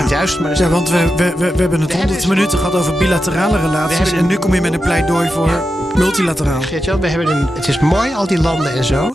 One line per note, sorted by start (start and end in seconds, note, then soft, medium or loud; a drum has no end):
0.00 0.39 D4 medium
0.00 0.57 F#4 medium
0.07 0.56 D2 medium
0.07 0.24 D5 medium
0.07 kick medium
0.26 0.45 E5 medium
0.40 0.87 D4 medium
0.40 0.74 F#5 medium
0.56 1.04 D2 medium
0.56 1.04 F#4 medium
0.56 kick medium
0.74 0.90 A5 medium
0.87 1.37 D4 medium
0.87 1.16 A5 loud
1.04 1.55 D2 medium
1.04 1.85 F#4 medium
1.04 kick medium
1.37 2.37 D4 medium
1.55 2.03 D2 medium
1.55 kick medium
1.86 1.94 E4 medium
1.94 2.53 F#4 medium
2.04 2.52 D2 medium
2.04 kick medium
2.37 2.85 D4 medium
2.37 3.04 D5 loud
2.53 3.00 D2 medium
2.53 3.01 F#4 medium
2.53 kick medium
2.85 3.32 D4 medium
3.02 3.48 D2 medium
3.02 4.47 F#4 medium
3.02 3.19 C5 loud
3.02 kick medium
3.18 3.34 A4 loud
3.32 3.82 D4 medium
3.32 3.54 F4 medium
3.49 3.99 D2 medium
3.49 4.47 F#4 loud
3.49 kick medium
3.82 4.30 D4 medium
4.00 4.47 D2 medium
4.00 kick medium
4.31 4.81 D4 medium
4.48 4.97 G2 medium
4.48 4.98 G4 medium
4.48 kick medium
4.82 5.29 D4 medium
4.82 5.14 G5 loud
4.98 5.46 G2 medium
4.98 5.77 G4 medium
4.98 kick medium
5.14 5.30 F5 loud
5.30 6.49 D4 medium
5.30 5.46 D5 medium
5.46 5.96 G2 medium
5.46 5.54 E4 medium
5.46 5.55 F#4 medium
5.46 5.95 A4 loud
5.46 kick medium
5.78 6.43 G4 medium
5.95 6.25 F#2 medium
5.95 6.26 B4 loud
5.95 kick medium
6.26 6.45 G2 medium
6.44 6.92 G#2 medium
6.44 6.92 G#4 medium
6.44 kick medium
6.76 7.22 F4 medium
6.93 7.39 G#2 medium
6.93 7.71 G#4 medium
6.93 kick medium
7.23 8.38 F4 medium
7.23 7.46 F5 loud
7.41 7.90 G#2 medium
7.41 kick medium
7.45 7.61 A4 loud
7.60 7.78 F5 loud
7.73 8.38 G#4 medium
7.77 7.92 G5 medium
7.90 8.21 F2 medium
7.90 8.02 C5 medium
7.90 8.02 D5 medium
7.90 8.12 F5 medium
7.90 kick medium
8.10 8.25 A4 medium
8.22 8.40 E2 medium
8.27 8.41 F5 medium
8.40 8.89 D2 medium
8.40 8.90 F#4 medium
8.40 8.58 F5 loud
8.40 kick medium
8.60 8.74 F5 loud
8.72 9.10 D4 medium
8.76 8.91 A4 medium
8.89 9.10 D2 medium
8.89 9.10 F#4 medium
8.89 9.07 F5 medium
8.89 kick medium